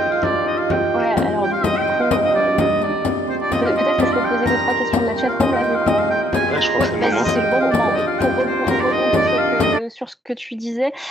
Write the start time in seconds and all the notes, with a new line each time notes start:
Already playing: D#4 F4 G4 A#4
0.11 F4 F5
0.22 D4 D5, frame drum
0.45 D#4 D#5, frame drum
0.57 F4 F5
0.70 G4 G5, frame drum
1.17 riq, frame drum
1.39 G4 G5, frame drum
1.51 F4 F5
1.64 D#4 D#5, riq, frame drum
1.75 G4 G5
1.87 riq, frame drum
2.00 F4 F5
2.11 D#4 D#5, riq, frame drum
2.23 D#4 D#5
2.35 D5, frame drum
2.58 D#4 D#5, riq, frame drum
2.81 D4 D5, riq, frame drum
3.05 riq, frame drum
3.27 C4 C5, frame drum
3.40 D4 D5
3.48 D#4 F4 D#5, riq, frame drum
3.62 F4 F5 G5
3.72 F4, riq, frame drum
3.77 D#5
3.81 F4
3.98 D4 D5, riq, frame drum
4.10 F4 F5
4.22 G4 G5, frame drum
4.45 A#4 A#5, riq, frame drum
4.62 A#4
4.70 riq
4.77 A#4
4.93 riq, frame drum
5.16 G4 G5, frame drum
5.28 F4 F5
5.40 D#4 D#5, riq, frame drum
5.53 G4 G5
5.64 riq, frame drum
5.75 F4 F5
5.86 D#4 D#5, riq, frame drum
5.98 F4 F5
6.10 G5, frame drum
6.32 G#4 G#5, riq, frame drum
6.51 C6
6.56 A#5, riq, frame drum
6.80 riq, frame drum
7.03 G4 G5, frame drum
7.12 F4 F5
7.24 D#4 D#5, frame drum
7.28 riq
7.36 G4 G5
7.51 riq, frame drum
7.60 F4 F5
7.71 D4 D5, riq, frame drum
7.94 D#5, frame drum
7.99 riq
8.07 F4 F5
8.19 G4 G5, riq, frame drum
8.44 C4 C5
8.67 A#3 A#4, riq, frame drum
8.79 D4 D5
8.90 D#4 D#5
9.13 D4 D5, riq, frame drum
9.27 D#5
9.38 F5
9.60 D#4 D#5, riq, frame drum
9.72 D4 D5